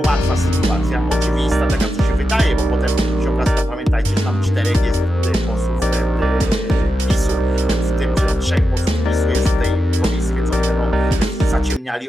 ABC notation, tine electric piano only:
X:1
M:4/4
L:1/16
Q:"Swing 16ths" 1/4=102
K:Cm
V:1 name="Tine electric piano"
[EGBd]2 z4 z [EGBd]3 [EGBd] z2 [EGBd] z2 | [EGBd]6- [EGBd] [EGBd] z8 | [EGBd]2 z4 z [EGBd]3 [EGBd] z2 [EGBd] z2 | [EGBd]6- [EGBd] [EGBd] z4 z [EGBd]3 |
[EGBd]2 z4 z [EGBd]3 [EGBd] z2 [EGBd] z2 |]